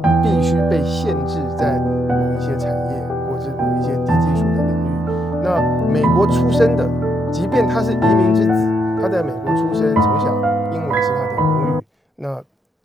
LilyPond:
<<
  \new Staff \with { instrumentName = "Grand piano" } { \time 4/4 \key b \minor \tempo 4 = 61 << { g''4 r2. | r2 b''4 r4 | a''4 r4 b''4 <b'' gis''' b'''>4 | } \\ { r8 d''8 g'8 g''8 fis''8 d''8 g'8 g''8 | a''8 d''8 a'8 a''4 d''8 a'8 a''8 | r8 fis''8 a'8 a''8 r8 eis''8 b'8 b''8 | } >> }
  \new Staff \with { instrumentName = "Grand piano" } { \time 4/4 \key b \minor e,16 b8 r8. b,16 b16 b,16 b8 r8. b,16 b16 | e,16 a16 d'8 r16 d'16 b,16 a16 e,16 b,16 d'8 r16 d'16 b,16 a16 | a,16 a8 r8. e16 a16 gis,16 b8 r8. dis16 b16 | }
>>